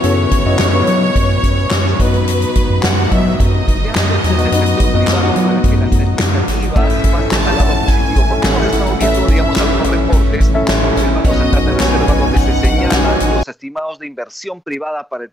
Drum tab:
CC |----------------|----------------|----------------|x---------------|
HH |x-x-x-x-x-x-x-xx|xxx-x-x-x-x-x-xx|xxx-x-x-x-x-x-xx|-xx-x-x-x-x-x-xx|
CP |----x-------x---|----x-------x---|----x-------x---|----x-------x---|
SD |----o-------o---|----o-------o-o-|----o-------o-o-|----o-------o-o-|
BD |--o-----o-o---o-|--o---o-o-o-----|--o-----o-o-----|o-o---o-o-o-----|

CC |----------------|----------------|
HH |xxx-x-x-x-x-x-x-|x-x-x-x-x-x-x-x-|
CP |----x-------x---|----x-------x---|
SD |----o-------o-o-|----o-------o---|
BD |--o-----o-o-----|o-o---o-o-o-----|